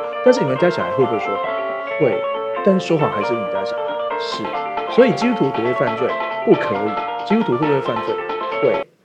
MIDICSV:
0, 0, Header, 1, 9, 480
1, 0, Start_track
1, 0, Key_signature, -1, "major"
1, 0, Tempo, 440529
1, 881, Time_signature, 4, 2, 24, 8
1, 9620, End_track
2, 0, Start_track
2, 0, Title_t, "Clean electric guitar"
2, 0, Program_c, 0, 27
2, 0, Note_on_c, 0, 74, 99
2, 123, Note_off_c, 0, 74, 0
2, 140, Note_on_c, 0, 74, 90
2, 603, Note_off_c, 0, 74, 0
2, 608, Note_on_c, 0, 72, 103
2, 1098, Note_off_c, 0, 72, 0
2, 1103, Note_on_c, 0, 77, 104
2, 1308, Note_off_c, 0, 77, 0
2, 1321, Note_on_c, 0, 77, 110
2, 1563, Note_off_c, 0, 77, 0
2, 1567, Note_on_c, 0, 76, 108
2, 2029, Note_off_c, 0, 76, 0
2, 2039, Note_on_c, 0, 73, 99
2, 2774, Note_on_c, 0, 69, 87
2, 2802, Note_off_c, 0, 73, 0
2, 3248, Note_off_c, 0, 69, 0
2, 3261, Note_on_c, 0, 69, 91
2, 3493, Note_off_c, 0, 69, 0
2, 3497, Note_on_c, 0, 74, 94
2, 4470, Note_off_c, 0, 74, 0
2, 4475, Note_on_c, 0, 72, 85
2, 4934, Note_off_c, 0, 72, 0
2, 4938, Note_on_c, 0, 77, 94
2, 5323, Note_off_c, 0, 77, 0
2, 5362, Note_on_c, 0, 79, 69
2, 5424, Note_off_c, 0, 79, 0
2, 5428, Note_on_c, 0, 77, 102
2, 6109, Note_off_c, 0, 77, 0
2, 6159, Note_on_c, 0, 76, 86
2, 6494, Note_off_c, 0, 76, 0
2, 6512, Note_on_c, 0, 74, 87
2, 6620, Note_off_c, 0, 74, 0
2, 6625, Note_on_c, 0, 76, 101
2, 7077, Note_off_c, 0, 76, 0
2, 7100, Note_on_c, 0, 74, 91
2, 7327, Note_off_c, 0, 74, 0
2, 7331, Note_on_c, 0, 77, 87
2, 8022, Note_off_c, 0, 77, 0
2, 8324, Note_on_c, 0, 69, 85
2, 8903, Note_off_c, 0, 69, 0
2, 8916, Note_on_c, 0, 69, 91
2, 9285, Note_on_c, 0, 73, 101
2, 9289, Note_off_c, 0, 69, 0
2, 9620, Note_off_c, 0, 73, 0
2, 9620, End_track
3, 0, Start_track
3, 0, Title_t, "Clean electric guitar"
3, 0, Program_c, 1, 27
3, 285, Note_on_c, 1, 69, 69
3, 397, Note_off_c, 1, 69, 0
3, 402, Note_on_c, 1, 70, 81
3, 516, Note_off_c, 1, 70, 0
3, 522, Note_on_c, 1, 74, 74
3, 634, Note_off_c, 1, 74, 0
3, 639, Note_on_c, 1, 70, 75
3, 868, Note_off_c, 1, 70, 0
3, 878, Note_on_c, 1, 72, 97
3, 1108, Note_off_c, 1, 72, 0
3, 1120, Note_on_c, 1, 69, 71
3, 1230, Note_on_c, 1, 67, 69
3, 1235, Note_off_c, 1, 69, 0
3, 1350, Note_off_c, 1, 67, 0
3, 1359, Note_on_c, 1, 69, 78
3, 1471, Note_off_c, 1, 69, 0
3, 1475, Note_on_c, 1, 72, 72
3, 1592, Note_off_c, 1, 72, 0
3, 1599, Note_on_c, 1, 69, 79
3, 1714, Note_off_c, 1, 69, 0
3, 1718, Note_on_c, 1, 67, 67
3, 1948, Note_off_c, 1, 67, 0
3, 2196, Note_on_c, 1, 67, 70
3, 2312, Note_off_c, 1, 67, 0
3, 2314, Note_on_c, 1, 69, 78
3, 2431, Note_off_c, 1, 69, 0
3, 2439, Note_on_c, 1, 73, 76
3, 2551, Note_off_c, 1, 73, 0
3, 2555, Note_on_c, 1, 69, 73
3, 2785, Note_off_c, 1, 69, 0
3, 2793, Note_on_c, 1, 72, 89
3, 3024, Note_off_c, 1, 72, 0
3, 3156, Note_on_c, 1, 67, 68
3, 3272, Note_off_c, 1, 67, 0
3, 3277, Note_on_c, 1, 69, 81
3, 3392, Note_off_c, 1, 69, 0
3, 3399, Note_on_c, 1, 72, 71
3, 3513, Note_off_c, 1, 72, 0
3, 3520, Note_on_c, 1, 70, 71
3, 3629, Note_off_c, 1, 70, 0
3, 3633, Note_on_c, 1, 74, 61
3, 3864, Note_off_c, 1, 74, 0
3, 3871, Note_on_c, 1, 70, 72
3, 4103, Note_off_c, 1, 70, 0
3, 4115, Note_on_c, 1, 69, 63
3, 4227, Note_off_c, 1, 69, 0
3, 4231, Note_on_c, 1, 70, 72
3, 4349, Note_off_c, 1, 70, 0
3, 4354, Note_on_c, 1, 74, 76
3, 4469, Note_off_c, 1, 74, 0
3, 4473, Note_on_c, 1, 70, 75
3, 4703, Note_off_c, 1, 70, 0
3, 4708, Note_on_c, 1, 72, 94
3, 4941, Note_off_c, 1, 72, 0
3, 4953, Note_on_c, 1, 69, 73
3, 5070, Note_off_c, 1, 69, 0
3, 5075, Note_on_c, 1, 67, 67
3, 5191, Note_off_c, 1, 67, 0
3, 5200, Note_on_c, 1, 69, 84
3, 5306, Note_off_c, 1, 69, 0
3, 5310, Note_on_c, 1, 72, 74
3, 5428, Note_off_c, 1, 72, 0
3, 5440, Note_on_c, 1, 69, 78
3, 5553, Note_off_c, 1, 69, 0
3, 5559, Note_on_c, 1, 67, 69
3, 5787, Note_off_c, 1, 67, 0
3, 5801, Note_on_c, 1, 69, 75
3, 6027, Note_off_c, 1, 69, 0
3, 6037, Note_on_c, 1, 67, 61
3, 6151, Note_off_c, 1, 67, 0
3, 6156, Note_on_c, 1, 69, 76
3, 6270, Note_off_c, 1, 69, 0
3, 6275, Note_on_c, 1, 73, 78
3, 6389, Note_off_c, 1, 73, 0
3, 6393, Note_on_c, 1, 69, 76
3, 6624, Note_off_c, 1, 69, 0
3, 6641, Note_on_c, 1, 72, 90
3, 6868, Note_off_c, 1, 72, 0
3, 6874, Note_on_c, 1, 69, 77
3, 6990, Note_off_c, 1, 69, 0
3, 6995, Note_on_c, 1, 67, 69
3, 7111, Note_off_c, 1, 67, 0
3, 7113, Note_on_c, 1, 69, 88
3, 7229, Note_off_c, 1, 69, 0
3, 7234, Note_on_c, 1, 72, 71
3, 7350, Note_off_c, 1, 72, 0
3, 7355, Note_on_c, 1, 70, 80
3, 7471, Note_off_c, 1, 70, 0
3, 7477, Note_on_c, 1, 69, 67
3, 7706, Note_off_c, 1, 69, 0
3, 7716, Note_on_c, 1, 70, 72
3, 7945, Note_off_c, 1, 70, 0
3, 8078, Note_on_c, 1, 70, 85
3, 8193, Note_off_c, 1, 70, 0
3, 8198, Note_on_c, 1, 74, 77
3, 8313, Note_off_c, 1, 74, 0
3, 8319, Note_on_c, 1, 70, 72
3, 8547, Note_off_c, 1, 70, 0
3, 8561, Note_on_c, 1, 72, 91
3, 8789, Note_off_c, 1, 72, 0
3, 8802, Note_on_c, 1, 69, 81
3, 8915, Note_off_c, 1, 69, 0
3, 8922, Note_on_c, 1, 67, 65
3, 9036, Note_off_c, 1, 67, 0
3, 9039, Note_on_c, 1, 69, 82
3, 9154, Note_off_c, 1, 69, 0
3, 9160, Note_on_c, 1, 72, 76
3, 9274, Note_off_c, 1, 72, 0
3, 9281, Note_on_c, 1, 69, 76
3, 9394, Note_on_c, 1, 67, 65
3, 9395, Note_off_c, 1, 69, 0
3, 9620, Note_off_c, 1, 67, 0
3, 9620, End_track
4, 0, Start_track
4, 0, Title_t, "Nylon-string guitar"
4, 0, Program_c, 2, 24
4, 392, Note_on_c, 2, 62, 81
4, 537, Note_off_c, 2, 62, 0
4, 643, Note_on_c, 2, 62, 71
4, 785, Note_off_c, 2, 62, 0
4, 886, Note_on_c, 2, 60, 85
4, 1027, Note_off_c, 2, 60, 0
4, 1123, Note_on_c, 2, 60, 78
4, 1265, Note_off_c, 2, 60, 0
4, 1363, Note_on_c, 2, 62, 79
4, 1505, Note_off_c, 2, 62, 0
4, 1604, Note_on_c, 2, 60, 78
4, 1745, Note_off_c, 2, 60, 0
4, 1840, Note_on_c, 2, 61, 89
4, 1983, Note_off_c, 2, 61, 0
4, 2317, Note_on_c, 2, 61, 76
4, 2460, Note_off_c, 2, 61, 0
4, 2568, Note_on_c, 2, 61, 80
4, 2708, Note_off_c, 2, 61, 0
4, 2806, Note_on_c, 2, 60, 86
4, 2946, Note_off_c, 2, 60, 0
4, 3040, Note_on_c, 2, 60, 75
4, 3182, Note_off_c, 2, 60, 0
4, 3291, Note_on_c, 2, 62, 73
4, 3430, Note_off_c, 2, 62, 0
4, 3524, Note_on_c, 2, 60, 73
4, 3665, Note_off_c, 2, 60, 0
4, 3771, Note_on_c, 2, 62, 97
4, 3910, Note_off_c, 2, 62, 0
4, 4235, Note_on_c, 2, 62, 77
4, 4378, Note_off_c, 2, 62, 0
4, 4485, Note_on_c, 2, 62, 80
4, 4625, Note_off_c, 2, 62, 0
4, 4721, Note_on_c, 2, 60, 86
4, 4862, Note_off_c, 2, 60, 0
4, 4962, Note_on_c, 2, 60, 79
4, 5103, Note_off_c, 2, 60, 0
4, 5201, Note_on_c, 2, 62, 74
4, 5343, Note_off_c, 2, 62, 0
4, 5438, Note_on_c, 2, 60, 71
4, 5580, Note_off_c, 2, 60, 0
4, 5672, Note_on_c, 2, 61, 89
4, 5816, Note_off_c, 2, 61, 0
4, 6150, Note_on_c, 2, 61, 77
4, 6295, Note_off_c, 2, 61, 0
4, 6394, Note_on_c, 2, 61, 78
4, 6537, Note_off_c, 2, 61, 0
4, 6631, Note_on_c, 2, 60, 84
4, 6776, Note_off_c, 2, 60, 0
4, 6871, Note_on_c, 2, 60, 76
4, 7015, Note_off_c, 2, 60, 0
4, 7115, Note_on_c, 2, 62, 74
4, 7258, Note_off_c, 2, 62, 0
4, 7356, Note_on_c, 2, 60, 81
4, 7499, Note_off_c, 2, 60, 0
4, 7590, Note_on_c, 2, 62, 95
4, 7735, Note_off_c, 2, 62, 0
4, 8069, Note_on_c, 2, 62, 76
4, 8215, Note_off_c, 2, 62, 0
4, 8311, Note_on_c, 2, 62, 81
4, 8456, Note_off_c, 2, 62, 0
4, 8553, Note_on_c, 2, 60, 101
4, 8698, Note_off_c, 2, 60, 0
4, 8795, Note_on_c, 2, 60, 79
4, 8939, Note_off_c, 2, 60, 0
4, 9032, Note_on_c, 2, 62, 74
4, 9177, Note_off_c, 2, 62, 0
4, 9276, Note_on_c, 2, 60, 73
4, 9420, Note_off_c, 2, 60, 0
4, 9523, Note_on_c, 2, 61, 93
4, 9620, Note_off_c, 2, 61, 0
4, 9620, End_track
5, 0, Start_track
5, 0, Title_t, "Tenor saxophone"
5, 0, Program_c, 3, 66
5, 0, Note_on_c, 3, 58, 80
5, 137, Note_off_c, 3, 58, 0
5, 158, Note_on_c, 3, 58, 81
5, 606, Note_off_c, 3, 58, 0
5, 643, Note_on_c, 3, 57, 74
5, 1089, Note_off_c, 3, 57, 0
5, 1126, Note_on_c, 3, 62, 87
5, 1347, Note_off_c, 3, 62, 0
5, 1366, Note_on_c, 3, 60, 82
5, 1587, Note_off_c, 3, 60, 0
5, 1598, Note_on_c, 3, 61, 91
5, 2046, Note_off_c, 3, 61, 0
5, 2069, Note_on_c, 3, 57, 82
5, 2751, Note_off_c, 3, 57, 0
5, 2785, Note_on_c, 3, 53, 79
5, 3238, Note_off_c, 3, 53, 0
5, 3273, Note_on_c, 3, 53, 76
5, 3499, Note_off_c, 3, 53, 0
5, 3511, Note_on_c, 3, 58, 92
5, 4431, Note_off_c, 3, 58, 0
5, 4463, Note_on_c, 3, 57, 70
5, 4917, Note_off_c, 3, 57, 0
5, 4943, Note_on_c, 3, 62, 78
5, 5325, Note_off_c, 3, 62, 0
5, 5369, Note_on_c, 3, 64, 61
5, 5418, Note_off_c, 3, 64, 0
5, 5424, Note_on_c, 3, 61, 78
5, 6108, Note_off_c, 3, 61, 0
5, 6139, Note_on_c, 3, 61, 72
5, 6482, Note_off_c, 3, 61, 0
5, 6512, Note_on_c, 3, 58, 73
5, 6627, Note_off_c, 3, 58, 0
5, 6632, Note_on_c, 3, 57, 75
5, 6990, Note_off_c, 3, 57, 0
5, 7124, Note_on_c, 3, 57, 68
5, 7345, Note_off_c, 3, 57, 0
5, 7354, Note_on_c, 3, 62, 69
5, 8034, Note_off_c, 3, 62, 0
5, 8339, Note_on_c, 3, 53, 71
5, 8889, Note_off_c, 3, 53, 0
5, 8918, Note_on_c, 3, 53, 66
5, 9255, Note_off_c, 3, 53, 0
5, 9289, Note_on_c, 3, 57, 78
5, 9620, Note_off_c, 3, 57, 0
5, 9620, End_track
6, 0, Start_track
6, 0, Title_t, "Fingered electric bass"
6, 0, Program_c, 4, 33
6, 4723, Note_on_c, 4, 29, 93
6, 4816, Note_off_c, 4, 29, 0
6, 4969, Note_on_c, 4, 38, 79
6, 5204, Note_on_c, 4, 36, 92
6, 5220, Note_off_c, 4, 38, 0
6, 5297, Note_off_c, 4, 36, 0
6, 5446, Note_on_c, 4, 29, 93
6, 5633, Note_off_c, 4, 29, 0
6, 5683, Note_on_c, 4, 28, 90
6, 6061, Note_off_c, 4, 28, 0
6, 6164, Note_on_c, 4, 28, 84
6, 6257, Note_off_c, 4, 28, 0
6, 6409, Note_on_c, 4, 37, 95
6, 6500, Note_off_c, 4, 37, 0
6, 6645, Note_on_c, 4, 38, 91
6, 6737, Note_off_c, 4, 38, 0
6, 6892, Note_on_c, 4, 48, 79
6, 7120, Note_on_c, 4, 33, 93
6, 7136, Note_off_c, 4, 48, 0
6, 7214, Note_off_c, 4, 33, 0
6, 7365, Note_on_c, 4, 36, 91
6, 7553, Note_off_c, 4, 36, 0
6, 7600, Note_on_c, 4, 34, 88
6, 7980, Note_off_c, 4, 34, 0
6, 8080, Note_on_c, 4, 34, 82
6, 8175, Note_off_c, 4, 34, 0
6, 8324, Note_on_c, 4, 30, 99
6, 8417, Note_off_c, 4, 30, 0
6, 8563, Note_on_c, 4, 29, 103
6, 8657, Note_off_c, 4, 29, 0
6, 8802, Note_on_c, 4, 38, 86
6, 9048, Note_off_c, 4, 38, 0
6, 9048, Note_on_c, 4, 36, 94
6, 9140, Note_off_c, 4, 36, 0
6, 9278, Note_on_c, 4, 29, 97
6, 9469, Note_off_c, 4, 29, 0
6, 9524, Note_on_c, 4, 28, 90
6, 9620, Note_off_c, 4, 28, 0
6, 9620, End_track
7, 0, Start_track
7, 0, Title_t, "Muted clean electric guitar strokes"
7, 46, Note_on_c, 9, 29, 78
7, 155, Note_off_c, 9, 29, 0
7, 1957, Note_on_c, 9, 29, 65
7, 2066, Note_off_c, 9, 29, 0
7, 9620, End_track
8, 0, Start_track
8, 0, Title_t, "Shekere"
8, 4722, Note_on_c, 9, 82, 92
8, 4831, Note_off_c, 9, 82, 0
8, 4962, Note_on_c, 9, 82, 72
8, 5071, Note_off_c, 9, 82, 0
8, 5207, Note_on_c, 9, 82, 94
8, 5316, Note_off_c, 9, 82, 0
8, 5450, Note_on_c, 9, 82, 74
8, 5559, Note_off_c, 9, 82, 0
8, 5686, Note_on_c, 9, 82, 87
8, 5794, Note_off_c, 9, 82, 0
8, 5920, Note_on_c, 9, 82, 66
8, 6029, Note_off_c, 9, 82, 0
8, 6162, Note_on_c, 9, 82, 84
8, 6271, Note_off_c, 9, 82, 0
8, 6392, Note_on_c, 9, 82, 59
8, 6501, Note_off_c, 9, 82, 0
8, 6631, Note_on_c, 9, 82, 89
8, 6740, Note_off_c, 9, 82, 0
8, 6877, Note_on_c, 9, 82, 72
8, 6986, Note_off_c, 9, 82, 0
8, 7119, Note_on_c, 9, 82, 89
8, 7228, Note_off_c, 9, 82, 0
8, 7351, Note_on_c, 9, 82, 71
8, 7460, Note_off_c, 9, 82, 0
8, 7595, Note_on_c, 9, 82, 87
8, 7704, Note_off_c, 9, 82, 0
8, 7834, Note_on_c, 9, 82, 76
8, 7943, Note_off_c, 9, 82, 0
8, 8068, Note_on_c, 9, 82, 91
8, 8177, Note_off_c, 9, 82, 0
8, 8310, Note_on_c, 9, 82, 67
8, 8419, Note_off_c, 9, 82, 0
8, 8552, Note_on_c, 9, 82, 104
8, 8661, Note_off_c, 9, 82, 0
8, 8790, Note_on_c, 9, 82, 87
8, 8899, Note_off_c, 9, 82, 0
8, 9038, Note_on_c, 9, 82, 102
8, 9147, Note_off_c, 9, 82, 0
8, 9275, Note_on_c, 9, 82, 76
8, 9384, Note_off_c, 9, 82, 0
8, 9518, Note_on_c, 9, 82, 106
8, 9620, Note_off_c, 9, 82, 0
8, 9620, End_track
9, 0, Start_track
9, 0, Title_t, "Drums"
9, 4723, Note_on_c, 9, 36, 85
9, 4724, Note_on_c, 9, 38, 66
9, 4832, Note_off_c, 9, 36, 0
9, 4833, Note_off_c, 9, 38, 0
9, 4844, Note_on_c, 9, 68, 60
9, 4846, Note_on_c, 9, 38, 64
9, 4953, Note_off_c, 9, 68, 0
9, 4955, Note_off_c, 9, 38, 0
9, 5200, Note_on_c, 9, 68, 63
9, 5203, Note_on_c, 9, 36, 76
9, 5204, Note_on_c, 9, 38, 59
9, 5309, Note_off_c, 9, 68, 0
9, 5312, Note_off_c, 9, 36, 0
9, 5313, Note_off_c, 9, 38, 0
9, 5321, Note_on_c, 9, 38, 68
9, 5430, Note_off_c, 9, 38, 0
9, 5447, Note_on_c, 9, 63, 69
9, 5447, Note_on_c, 9, 64, 73
9, 5556, Note_off_c, 9, 63, 0
9, 5556, Note_off_c, 9, 64, 0
9, 5562, Note_on_c, 9, 38, 68
9, 5671, Note_off_c, 9, 38, 0
9, 5683, Note_on_c, 9, 36, 86
9, 5684, Note_on_c, 9, 68, 70
9, 5685, Note_on_c, 9, 38, 61
9, 5792, Note_off_c, 9, 36, 0
9, 5793, Note_off_c, 9, 68, 0
9, 5794, Note_off_c, 9, 38, 0
9, 5927, Note_on_c, 9, 63, 68
9, 5927, Note_on_c, 9, 64, 70
9, 6036, Note_off_c, 9, 63, 0
9, 6036, Note_off_c, 9, 64, 0
9, 6041, Note_on_c, 9, 68, 62
9, 6044, Note_on_c, 9, 38, 71
9, 6150, Note_off_c, 9, 68, 0
9, 6153, Note_off_c, 9, 38, 0
9, 6162, Note_on_c, 9, 36, 83
9, 6271, Note_off_c, 9, 36, 0
9, 6400, Note_on_c, 9, 64, 81
9, 6401, Note_on_c, 9, 68, 66
9, 6402, Note_on_c, 9, 38, 77
9, 6509, Note_off_c, 9, 64, 0
9, 6510, Note_off_c, 9, 68, 0
9, 6511, Note_off_c, 9, 38, 0
9, 6524, Note_on_c, 9, 63, 83
9, 6633, Note_off_c, 9, 63, 0
9, 6643, Note_on_c, 9, 36, 87
9, 6648, Note_on_c, 9, 38, 67
9, 6752, Note_off_c, 9, 36, 0
9, 6757, Note_off_c, 9, 38, 0
9, 6759, Note_on_c, 9, 68, 63
9, 6769, Note_on_c, 9, 38, 73
9, 6868, Note_off_c, 9, 68, 0
9, 6878, Note_off_c, 9, 38, 0
9, 7121, Note_on_c, 9, 36, 82
9, 7122, Note_on_c, 9, 38, 62
9, 7124, Note_on_c, 9, 68, 64
9, 7230, Note_off_c, 9, 36, 0
9, 7231, Note_off_c, 9, 38, 0
9, 7233, Note_off_c, 9, 68, 0
9, 7246, Note_on_c, 9, 38, 67
9, 7355, Note_off_c, 9, 38, 0
9, 7368, Note_on_c, 9, 63, 69
9, 7368, Note_on_c, 9, 64, 77
9, 7477, Note_off_c, 9, 63, 0
9, 7477, Note_off_c, 9, 64, 0
9, 7480, Note_on_c, 9, 38, 71
9, 7589, Note_off_c, 9, 38, 0
9, 7596, Note_on_c, 9, 38, 63
9, 7596, Note_on_c, 9, 68, 67
9, 7598, Note_on_c, 9, 36, 86
9, 7705, Note_off_c, 9, 38, 0
9, 7705, Note_off_c, 9, 68, 0
9, 7707, Note_off_c, 9, 36, 0
9, 7838, Note_on_c, 9, 63, 71
9, 7838, Note_on_c, 9, 64, 68
9, 7947, Note_off_c, 9, 63, 0
9, 7947, Note_off_c, 9, 64, 0
9, 7959, Note_on_c, 9, 68, 67
9, 7960, Note_on_c, 9, 38, 73
9, 8068, Note_off_c, 9, 68, 0
9, 8069, Note_off_c, 9, 38, 0
9, 8080, Note_on_c, 9, 36, 90
9, 8189, Note_off_c, 9, 36, 0
9, 8309, Note_on_c, 9, 68, 72
9, 8319, Note_on_c, 9, 64, 70
9, 8326, Note_on_c, 9, 38, 75
9, 8418, Note_off_c, 9, 68, 0
9, 8428, Note_off_c, 9, 64, 0
9, 8435, Note_off_c, 9, 38, 0
9, 8440, Note_on_c, 9, 63, 67
9, 8549, Note_off_c, 9, 63, 0
9, 8562, Note_on_c, 9, 36, 90
9, 8564, Note_on_c, 9, 38, 69
9, 8671, Note_off_c, 9, 36, 0
9, 8673, Note_off_c, 9, 38, 0
9, 8678, Note_on_c, 9, 68, 65
9, 8687, Note_on_c, 9, 38, 73
9, 8787, Note_off_c, 9, 68, 0
9, 8795, Note_off_c, 9, 38, 0
9, 9037, Note_on_c, 9, 68, 67
9, 9041, Note_on_c, 9, 36, 85
9, 9041, Note_on_c, 9, 38, 63
9, 9146, Note_off_c, 9, 68, 0
9, 9150, Note_off_c, 9, 36, 0
9, 9150, Note_off_c, 9, 38, 0
9, 9163, Note_on_c, 9, 38, 75
9, 9272, Note_off_c, 9, 38, 0
9, 9285, Note_on_c, 9, 63, 71
9, 9285, Note_on_c, 9, 64, 64
9, 9394, Note_off_c, 9, 63, 0
9, 9394, Note_off_c, 9, 64, 0
9, 9402, Note_on_c, 9, 38, 63
9, 9511, Note_off_c, 9, 38, 0
9, 9522, Note_on_c, 9, 36, 78
9, 9522, Note_on_c, 9, 38, 67
9, 9523, Note_on_c, 9, 68, 69
9, 9620, Note_off_c, 9, 36, 0
9, 9620, Note_off_c, 9, 38, 0
9, 9620, Note_off_c, 9, 68, 0
9, 9620, End_track
0, 0, End_of_file